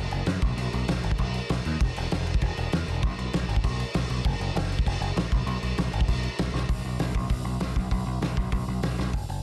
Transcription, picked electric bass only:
0.12 F#1
0.27 F#2
0.42 B1
0.57 B1
0.74 B1
0.88 B1
1.04 G#1
1.19 B1
1.50 B1
1.66 D#2
1.81 E1
1.97 E1
2.13 E1
2.42 E1
2.58 E1
2.73 E2
2.88 E1
3.03 B1
3.18 B1
3.34 B1
3.48 G#1
3.64 B1
3.95 B1
4.10 B1
4.25 F#1
4.40 F#1
4.55 F#1
4.87 F#1
5.01 F#1
5.16 A#1
5.32 B1
5.47 B1
5.63 B1
5.78 B1
5.93 G#1
6.08 B1
6.39 B1
6.53 B1
6.69 B1
6.85 B1
7.00 B1
7.15 B1
7.30 B1
7.45 B1
7.60 B1
7.76 B1
7.91 B1
8.06 B1
8.21 B1
8.37 B1
8.52 B1
8.68 B1
8.83 B1
8.99 B1
9.13 F#1
9.29 F#1

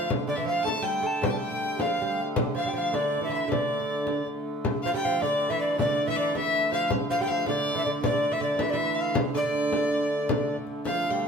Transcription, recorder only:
Already playing: F5
0.29 D5
0.39 E5
0.48 F5
0.67 A5
0.86 G5
1.06 A5
1.26 G5
1.82 F5
2.58 F5
2.69 G5
2.78 F5
2.95 D5
3.24 E5
3.35 E5
3.52 D5
4.87 F5
4.95 G5
5.05 F5
5.22 D5
5.50 E5
5.60 D5
5.80 D5
6.07 E5
6.18 D5
6.36 E5
6.73 F5
7.11 F5
7.21 G5
7.31 F5
7.49 D5
7.77 E5
7.85 D5
8.05 D5
8.33 E5
8.43 D5
8.62 E5
8.70 D5
8.77 E5
9.01 F5
9.37 D5
10.86 F5

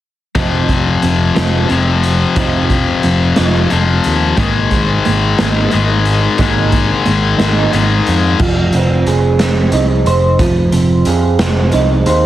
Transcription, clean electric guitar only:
0.35 F3 C4 D#4
0.68 F3 C4
1.03 F3 C4
1.35 F3 C4 D#4
1.69 F3 C4
2.36 F3 C4 D#4
2.70 F3 C4
3.04 F3 C4
3.37 F3 C4 D#4
3.70 F3 C4
4.37 G#3 A#3 D#4
4.72 G#3 A#3
5.05 G#3 A#3
5.39 G#3 A#3 D#4
5.72 G#3 A#3
6.38 G#3 A#3 D#4
6.72 G#3 A#3
7.05 G#3 A#3
7.38 G#3 A#3 D#4
7.72 G#3 A#3
8.39 F3
8.74 C4
9.07 G#4
9.41 C4
9.73 D#4
10.07 C5
10.40 F3
10.72 C4
11.07 G#4
11.40 C4
11.73 D#4
12.07 C5

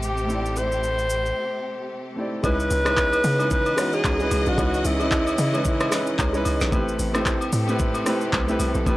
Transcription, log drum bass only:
2.44 C#2
2.71 C#2
3.24 C#3
4.05 C#2
4.31 C#2
4.47 B1
4.58 C#2
4.85 C#2
5.38 C#3
6.19 C#2
6.46 C#2
6.61 B1
6.72 A1
6.99 A1
7.53 A2
8.33 C2
8.60 C2
8.75 B1
8.86 A1

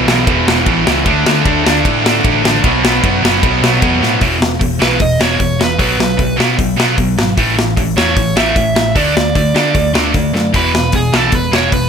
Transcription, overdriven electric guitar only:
4.82 B4
5.02 D#5
5.22 C#5
5.63 B4
5.81 B4
7.97 C#5
8.38 E5
8.97 D5
9.36 D5
10.56 B4
10.95 G#4
11.15 A4
11.35 B4
11.55 C#5
11.74 B4

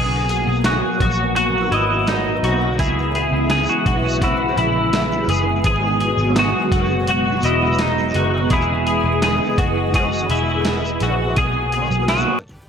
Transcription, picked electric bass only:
Already playing: B1
0.47 B1
1.00 A#1
1.72 G#1
2.43 B1
2.79 C#2
3.32 C#2
3.86 B1
4.57 A#1
5.28 F#1
5.64 G#1
6.17 G#1
6.72 F#1
7.43 E1
8.15 F#1
8.51 E1
9.04 E1
9.58 F#1
10.29 E1
11.01 A#1
11.37 B1
11.91 B1

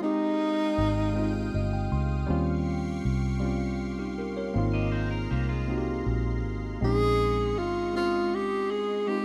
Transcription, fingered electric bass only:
0.03 F1
0.78 G#1
1.54 G1
1.92 C#2
2.29 D#2
3.05 C2
4.55 G#1
5.31 C2
6.06 A#1
6.45 G#1
6.82 A#1
7.57 G1
9.08 F1

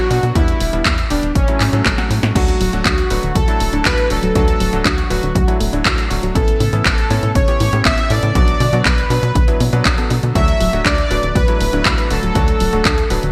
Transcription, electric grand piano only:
0.10 F#3 B3 D4 F#4
0.35 G3 B3 D4 E4
0.73 G3 B3 D4 E4
1.11 G3 B3 D4 G4
1.48 F#3 A3 C#4 E4
1.73 F#3 A3 C#4 A4
1.98 F#3 A3 C#4 F#4
2.36 F#3 A3 D4 F#4
2.73 F#3 A3 D4 F#4
3.10 F#3 A3 D4 B4
3.48 F#3 A3 D4 E4
3.73 F#3 A3 D4 E4
4.10 F#3 A3 D4 F#4
4.35 F#3 A3 D4 F#4
4.73 F#3 A3 D4 F#4
5.10 F#3 A3 D4 B4
5.48 F#3 A3 D4 E4
5.73 F#3 A3 D4 E4
6.10 F#3 A3 D4 F#4
6.35 B3 C#4 E4 A4
6.73 B3 C#4 E4 A4
7.10 B3 C#4 E4 C#5
7.48 B3 C#4 E4 G4
7.73 B3 C#4 E4 G4
8.10 B3 C#4 E4 A4
8.35 F#3 B3 D4 F#4
8.73 F#3 B3 D4 F#4
9.10 F#3 B3 D4 B4
9.48 F#3 B3 D4 E4
9.73 F#3 B3 D4 B4
9.98 F#3 B3 D4 A4
10.35 F#3 A3 D4 F#4
10.73 F#3 A3 D4 F#4
11.11 F#3 A3 D4 B4
11.48 F#3 A3 D4 E4
11.73 F#3 A3 D4 E4
12.11 F#3 A3 D4 F#4
12.36 F#3 A3 D4 F#4
12.73 F#3 A3 D4 F#4
13.10 F#3 A3 D4 B4

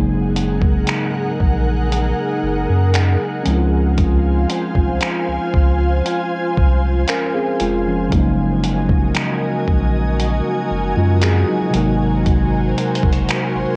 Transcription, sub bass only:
Already playing: F#1
1.40 A#1
2.43 F#1
2.69 F#2
3.47 C#2
4.75 C2
5.28 C#2
5.54 C#2
6.57 C2
7.61 F1
8.12 F#1
9.68 A#1
10.71 F#1
10.97 F#2
11.74 G#1
13.03 F#1
13.55 G#1

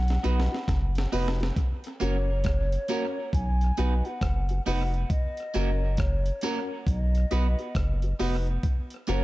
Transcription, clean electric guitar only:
0.23 B3 D#4 F#4 B4
1.12 B3 D#4 F#4 B4
2.00 A#3 C#4 F#4 A#4
2.89 A#3 C#4 F#4 A#4
3.77 B3 D#4 F#4 B4
4.66 B3 D#4 F#4 B4
5.54 A#3 C#4 F#4 A#4
6.43 A#3 C#4 F#4 A#4
7.31 B3 D#4 F#4 B4
8.19 B3 D#4 F#4 B4
9.07 A#3 C#4 F#4 A#4

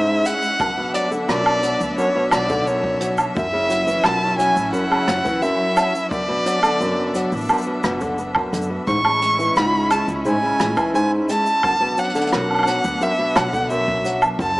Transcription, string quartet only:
Already playing: G#3 C#4 E4 E5
0.60 F#3 B3 D4
3.36 C#4 E4
6.12 B3 D4
8.87 G#3 C#4 E4
11.63 F#3 B3 D4
14.40 C#4 E4 A4

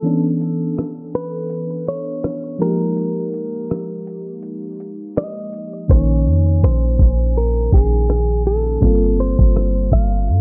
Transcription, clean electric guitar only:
Already playing: A4
1.15 B4
1.88 C#5
2.62 A#4
5.18 D#5
5.91 C#5
6.64 C5
7.38 A#4
7.74 G#4
8.47 A4
9.20 C5
9.93 F5

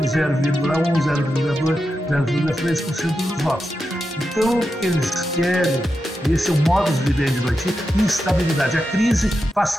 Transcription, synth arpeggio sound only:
0.03 F4
0.13 F3
0.23 F3
0.33 F#3
0.44 F4
0.54 F#4
0.64 F#3
0.74 F4
0.85 F4
0.95 F3
1.05 F3
1.15 G#3
1.25 F3
1.36 F#4
1.46 F#3
1.56 F4
1.66 F4
1.76 F3
1.87 F3
1.97 F#3
2.07 C4
2.17 D#3
2.27 F#3
2.38 F3
2.48 F4
2.58 F3
2.68 F3
2.78 G#3
2.89 F3
2.99 F#4
3.09 F#3
3.19 F4
3.29 F4
3.40 F3
3.50 F3
3.60 F#3
3.70 F4
3.80 F#4
3.91 F#3
4.01 F4
4.11 F4
4.21 F3
4.32 F3
4.42 G#3
4.52 F3
4.62 F#4
4.72 F#3
4.83 F4
4.93 F4
5.03 F3
5.13 F3
5.23 F#3
5.34 F4
5.44 F#4
5.54 F#3
5.64 F4
5.74 F4
5.85 F3
5.95 F3
6.05 G#3
6.15 F3
6.25 F4
6.36 F3
6.46 F4
6.56 F4
6.66 F3
6.76 F3
6.87 G#3
6.97 F3
7.07 F4
7.17 F3
7.27 F4
7.38 F4
7.48 F3
7.58 F3
7.68 G#3
7.78 F3
7.89 F3
7.99 F3
8.09 G#3
8.19 F3
8.29 F3
8.40 F3
8.50 F3
8.60 F3
9.11 F3
9.21 F3
9.31 G#3
9.42 F3

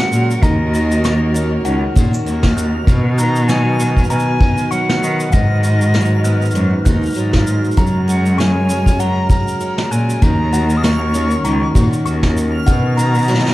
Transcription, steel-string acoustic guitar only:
Already playing: F#3 G#3 C#4 F#4
0.43 D#3
0.73 F#4
1.04 A#3
1.34 C#4
1.65 D#3
1.95 F#4
2.26 A#3
2.88 B2
3.18 D#4
3.49 F#3
3.80 B3
4.10 B2
4.41 D#4
4.72 F#3
5.33 G#2
5.63 D#4
5.94 F#3
6.24 B3
6.55 G#2
6.85 D#4
7.16 F#3
7.77 F#3
8.08 G#4
8.38 C#4
8.69 C#4
9.00 F#3
9.30 G#4
9.61 C#4
10.22 D#3
10.53 F#4
10.83 A#3
11.14 C#4
11.45 D#3
11.75 F#4
12.06 A#3
12.66 B2
12.98 D#4
13.28 F#3

